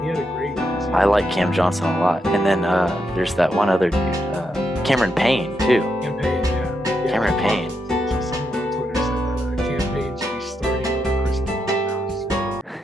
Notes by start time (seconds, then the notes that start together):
Already playing: D2 D3 B3 F4 A4
0.15 B3 F4 A4
0.56 C2 C3 E3 B3 D4
1.19 G2 E3 B3 D4
1.40 G2
1.61 G2
1.83 E3 B3 D4
2.24 E2 E3 A#3 D4 G4
2.87 A#2 G3 C#4 F4
3.08 A1 A2
3.29 F2
3.51 G3 C#4 F4
3.92 D2 D3 G3 C4 F4, kick, closed hi-hat
4.12 cross-stick, closed hi-hat
4.33 closed hi-hat
4.54 A1 G3 C4 F4, closed hi-hat
4.75 A1 A2, kick, closed hi-hat
4.96 A1, cross-stick, closed hi-hat
5.18 G3 C4 F4, closed hi-hat
5.39 closed hi-hat
5.59 A1 A3 C4 G4 B4, kick, cross-stick, closed hi-hat
5.80 closed hi-hat
6.01 closed hi-hat
6.22 E2 C4 F#4 B4, closed hi-hat
6.43 D2 D3, kick, cross-stick, closed hi-hat
6.64 A1, closed hi-hat
6.85 C4 F#4 B4, cross-stick, closed hi-hat
7.06 closed hi-hat
7.26 G1 G3 B3 F#4 A4, kick, closed hi-hat
7.48 cross-stick, closed hi-hat
7.69 closed hi-hat
7.89 D2 B3 F#4 A4, closed hi-hat
8.11 D2 D3, kick, closed hi-hat
8.32 D2, cross-stick, closed hi-hat
8.53 B3 F#4 A4, closed hi-hat
8.74 closed hi-hat
8.94 B1 B3 D4 A4 C#5, kick, cross-stick, closed hi-hat
9.16 closed hi-hat
9.37 closed hi-hat
9.58 F#2 F4 B4 D5, kick, closed hi-hat
9.79 G1 G3, kick, cross-stick, closed hi-hat
10.00 D2, closed hi-hat
10.21 F4 B4 D5, cross-stick, closed hi-hat
10.42 closed hi-hat
10.62 C2 C4 G4 A4 E5, kick, closed hi-hat
10.84 G4 A4 E5, cross-stick, closed hi-hat
11.04 C2 G4 A4 E5, closed hi-hat
11.25 kick, closed hi-hat
11.46 G2 G3 G4 A4 E5, kick, closed hi-hat
11.67 G4 A4 E5, cross-stick, closed hi-hat
11.88 closed hi-hat
12.09 G#1, closed hi-hat
12.30 G1 G3 F4 A#4 C#5, kick, cross-stick, closed hi-hat
12.51 closed hi-hat